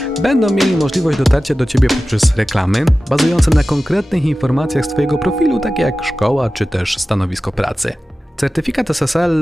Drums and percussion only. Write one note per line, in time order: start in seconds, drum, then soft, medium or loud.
0.16 closed hi-hat medium
0.48 closed hi-hat soft
0.61 snare loud
0.61 closed hi-hat medium
0.81 closed hi-hat soft
0.94 open hi-hat medium
1.13 snare soft
1.26 kick loud
1.26 closed hi-hat medium
1.45 closed hi-hat soft
1.77 kick medium
1.77 closed hi-hat soft
1.90 snare loud
1.90 closed hi-hat medium
2.10 closed hi-hat soft
2.23 kick loud
2.23 open hi-hat medium
2.49 closed hi-hat medium
2.74 closed hi-hat medium
2.87 kick loud
3.07 closed hi-hat soft
3.20 snare loud
3.20 closed hi-hat medium
3.39 kick medium
3.39 snare soft
3.39 closed hi-hat soft
3.52 kick loud
3.52 crash medium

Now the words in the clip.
będą mieli możliwość dotarcia do Ciebie poprzez reklamy bazujące na konkretnych informacjach z Twojego profilu, takie jak szkoła czy też stanowisko pracy. Certyfikat SSL